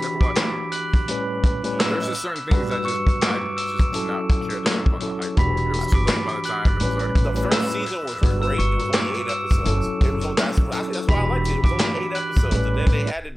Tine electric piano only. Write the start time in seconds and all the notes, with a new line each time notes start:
Already playing: E3 D4 F#4 G4
1.08 A2 G3 C#4 B4
1.63 A2 G3 C#4 B4
2.49 G2 G3 F#4 B4
3.92 F#3 C#4 E4 A4
5.00 F#3 C#4 E4 A4
5.36 E3 D4 F#4 G4
6.80 A2 G3 C#4 B4
7.34 A2 G3 C#4 B4
8.21 G2 G3 F#4 B4
9.64 F#3 C#4 E4 A4
10.71 F#3 C#4 E4 A4
11.07 E3 D4 F#4 G4
12.51 A2 G3 C#4 B4
13.06 A2 G3 C#4 B4